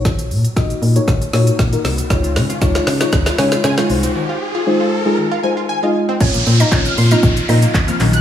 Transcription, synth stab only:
\new Staff \with { instrumentName = "Synth stab" } { \time 4/4 \key bes \minor \tempo 4 = 117 <bes ees' ges' des''>8. r16 <bes ees' ges' ees''>8. <bes ees' ges' des''>8. <bes ees' ges' des''>8. <bes ees' ges' bes'>8. | <aes ees' f' des''>8. r16 <aes ees' f' des''>8. <aes ees' f' des''>8. <aes ees' f' des''>8. <aes ees' f' des''>16 <aes ees' f' c''>8~ | <aes ees' f' c''>8. r16 <aes ees' f' c''>8. <aes ees' f' aes'>8. <aes ees' f' c''>8. <aes ees' f' ees''>8. | <des f bes c' f'>8. r16 <des f bes c' f'>8. <des f bes c' f'>8. <des f bes c' f'>8. <des f bes c' f'>16 <ees ges bes des' ges'>8 | }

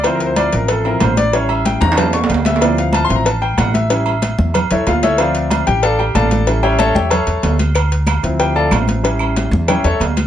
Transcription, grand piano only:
\new Staff \with { instrumentName = "Grand piano" } { \time 4/4 \key d \minor \tempo 4 = 187 << { \tuplet 3/2 { c''8 bes'8 c''8 } d''8 bes'8 a'8 bes'8 c''8 d''8 | cis''8 e''8 g''8 bes''8 a''8 cis'''8 r8 e''8 | d''8 f''8 \tuplet 3/2 { a''8 c'''8 bes''8 } a''8 g''8 fis''8 e''8~ | e''2 r8 <e' a' cis'' e''>8 <f' f''>8 <e' a' cis'' e''>8 |
<f' c'' d'' f''>4. <g' g''>8 <a' d'' f'' a''>8 <g' g''>8 <a' d'' f'' a''>4~ | <a' d'' f'' a''>8 <g' cis'' e'' g''>8 <a' cis'' e'' a''>8 <g' cis'' e'' g''>8 <a' cis'' e'' a''>4. r8 | r2 <g' g''>8 <a' d'' f'' a''>8 r4 | r2 <g' cis'' e'' g''>8 <a' cis'' e'' a''>8 r4 | } \\ { <f c' e'>2~ <f c' e'>8 <f c' e'>8 r4 | <g cis' e'>2 <g cis' e'>8 r4. | <f c' e'>4. <f c' e'>8 r2 | <g cis' e'>8 r2. r8 |
<f c' e''>4. r2 r8 | <g cis' e'>4. r2 r8 | r4. <f c' e'>2~ <f c' e'>8 | <g cis' e'>4. r8 <g cis' e'>8 r4. | } >> }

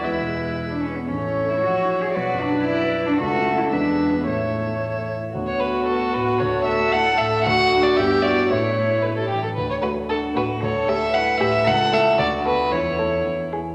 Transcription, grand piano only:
\new Staff \with { instrumentName = "Grand piano" } { \time 2/4 \key a \major \tempo 4 = 113 \tuplet 3/2 { e,8 b,8 gis'8 e''8 b'8 gis'8 } | \tuplet 3/2 { a,,8 e'8 <a' cis''>8 ais,,8 e'8 <fis' cis''>8 } | \tuplet 3/2 { b,,8 fis,8 fis'8 d''8 b'8 fis'8 } | \tuplet 3/2 { cis,8 cis'8 <e' a'>8 e,8 b8 <e' gis'>8 } |
\tuplet 3/2 { a,8 e8 e'8 cis''8 a'8 e'8 } | \key d \major d,8 a8 fis'8 a,8 | d,8 a8 e'8 a,8 | d,8 <d' fis'>8 g,8 <e' g'>8 |
a,8 a8 e'8 e8 | d,8 a8 d'8 a,8 | d,8 a8 e'8 a,8 | \key a \major cis,8 <e' a'>8 d,8 <fis' b'>8 |
e,8 <e' a'>8 e,8 <e' gis'>8 | }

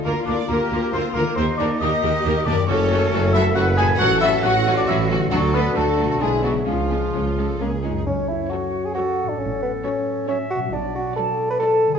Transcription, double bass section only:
\new Staff \with { instrumentName = "Double bass section" } { \clef bass \time 3/4 \key ees \major \tempo 4 = 136 d,8 d,8 d,8 d,8 d,8 d,8 | ees,8 ees,8 ees,8 ees,8 ees,8 ees,8 | \key fis \minor fis,,4 fis,,4 fis,,4 | a,,4 a,,4 a,,4 |
d,4 d,4 b,,4 | cis,4 cis,4 cis,4 | fis,,4 r2 | a,,4 r2 |
b,,4 r2 | }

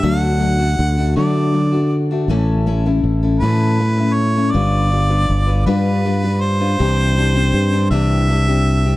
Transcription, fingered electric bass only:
\new Staff \with { instrumentName = "Fingered electric bass" } { \clef bass \time 6/8 \key g \lydian \tempo 4. = 53 d,4 d,8 d4. | a,,4 a,,8 a,4. | g,,4 g,,8 g,4. | \key c \lydian c,4 g,8 c,4. | }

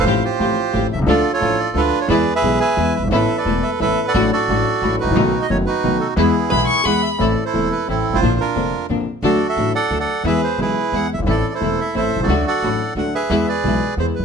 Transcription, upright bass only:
\new Staff \with { instrumentName = "Upright bass" } { \clef bass \time 3/4 \key e \mixolydian \tempo 4 = 177 a,,16. r8 r32 a,,16. r8 r32 a,,16. r16 b,,32 c,32 cis,32 | d,16. r8 r32 a,,16. r8 r32 d,16. r8 r32 | e,16. r8 r32 b,,16. r8 r32 e,16. r16 fis,,32 g,,32 gis,,32 | a,,16. r8 r32 e,,16. r8 r32 a,,16. r8 r32 |
a,,16. r8 r32 a,,16. r8 r32 a,,16. r16 gis,,32 a,,32 bes,,32 | b,,16. r8 r32 fis,,16. r8 r32 b,,16. r8 r32 | e,16. r8 r32 b,,16. r8 r32 e,16. r8 r32 | \key a \dorian a,,16. r8 r32 e,,16. r8 r32 a,,16. r16 g,,32 gis,,32 a,,32 |
bes,,16. r8 r32 f,,16. r8 r32 bes,,16. r8 r32 | d,16. r8 r32 a,,16. r8 r32 d,16. r8 r32 | e,16. r8 r32 b,,16. r8 r32 e,16. r16 fis,,32 g,,32 gis,,32 | a,,16. r8 r32 e,,16. r8 r32 a,,16. r16 b,,32 c,32 cis,32 |
d,16. r8 r32 a,,16. r8 r32 d,16. r8 r32 | e,16. r8 r32 b,,16. r8 r32 e,16. r16 fis,,32 r16 | }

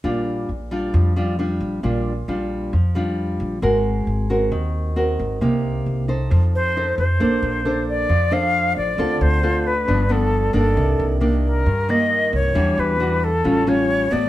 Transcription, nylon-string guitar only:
\new Staff \with { instrumentName = "Nylon-string guitar" } { \time 4/4 \key bes \major \tempo 4 = 134 << { <g d' f'>4 r8 <g d' f'>4 <g d' f'>8 <g d' f'>4 | <g d' f'>8 r8 <g d' f'>4 r8 <g d' f'>4. | <c' ges' bes'>4. <c' ges' bes'>4. <c' ges' bes'>4 | <bes ees' g'>4. <ees' a' c''>4. <ees' a' c''>8 r8 |
<d' a' c''>4 <d' a' c''>4 r8 <d' a' c''>4. | <c' f' a'>4 <c' f' a'>8 r8 <f b d'>8 <f b d'>4 <ees bes d'>8~ | <ees bes d'>4 <ees bes d'>4 r8 <ees bes>4. | <g d' fis'>4 <g d' fis'>8 r8 <g cis' eis'>8 <g cis' eis'>4 <a ces' ges'>8 | } \\ { bes,2 f2 | bes,2 f2 | aes2 ees2 | c2 f2 |
bes2 f2 | d2 g,2 | c2 g,2 | e2 a,2 | } >> }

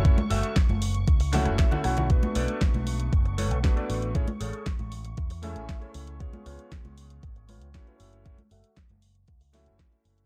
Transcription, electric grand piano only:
\new Staff \with { instrumentName = "Electric grand piano" } { \time 4/4 \key fis \minor \tempo 4 = 117 <a cis' e' fis' cis''>8 r2 <a cis' e' fis' e''>8 <a cis' e' fis' e''>8 <a cis' e' fis' fis''>8 | <a b d' fis' b'>2. <a b d' fis' b'>4 | <a cis' e' gis' cis''>8 r2 <a cis' e' e'' gis''>4. | <b cis' eis' gis' cis''>2. <a cis' e' fis' cis''>4 |
<a cis' e' fis' cis''>8 r2 <a cis' e' fis' e''>4. | }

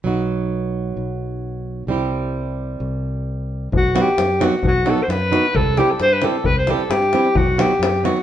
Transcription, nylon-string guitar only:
\new Staff \with { instrumentName = "Nylon-string guitar" } { \time 2/4 \tempo 4 = 132 <fis b dis' fis'>2~ | <fis b dis' fis'>2 | <g c' e' g'>2~ | <g c' e' g'>2 |
r8 <fis b dis' fis'>8 r8 <fis b dis' fis'>8 | r8 <fis b dis' fis'>8 r8 <fis b dis' fis'>8 | r8 <g c' e' g'>8 r8 <g c' e' g'>8 | r8 <g c' e' g'>8 r8 <g c' e' g'>8 |
r8 <fis b dis' fis'>8 r8 <fis b dis' fis'>8 | }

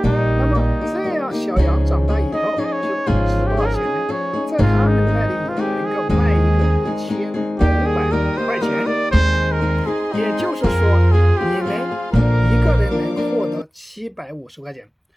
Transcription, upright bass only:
\new Staff \with { instrumentName = "Upright bass" } { \clef bass \time 3/4 \key aes \major \tempo 4 = 119 bes,,2 r4 | des,2 r4 | aes,,2 r4 | aes,,2 r4 |
ees,2 r4 | \key ees \major ees,2 r4 | ees,2 r4 | f,2 r4 |
bes,,2 r4 | }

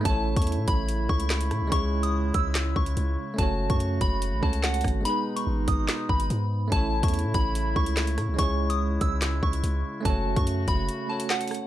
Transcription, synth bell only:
\new Staff \with { instrumentName = "Synth bell" } { \time 4/4 \key cis \minor \tempo 4 = 144 a''8. cis'''16 r8 b''4 cis'''4. | cis'''8. dis'''16 r8 e'''4 cis'''4. | a''8. cis'''16 r8 b''4 a''8 fis''8 r8 | b''8. cis'''16 r8 dis'''4 b''4. |
a''8. cis'''16 r8 b''4 cis'''4. | cis'''8. dis'''16 r8 e'''4 cis'''4. | a''8. cis'''16 r8 b''4 a''8 fis''8 r8 | }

